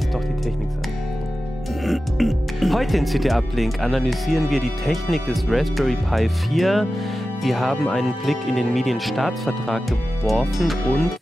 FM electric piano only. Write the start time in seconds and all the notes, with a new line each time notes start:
Already playing: G4 E5
0.00 D3 D4 F#4
0.05 C5
2.06 D3 D4 F#4
2.10 C5
2.88 E3 D4 F#4
2.93 G4
5.34 E3 D4 F#4
5.39 G4
6.58 A2 G3 C4
6.62 B4
8.24 G4 E5
8.49 B4 G5
8.66 C5 A5
8.90 B4 G5
9.05 B2 A3 D#4
9.09 C5
9.87 B4
10.29 G3 D4 F#4
11.11 A4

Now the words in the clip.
doch die Technik sagen. Oh. Heute in CT Uplink analysieren wir die Technik des Raspberry Pi 4. Wir haben einen Blick in den Medienstaatsvertrag geworfen und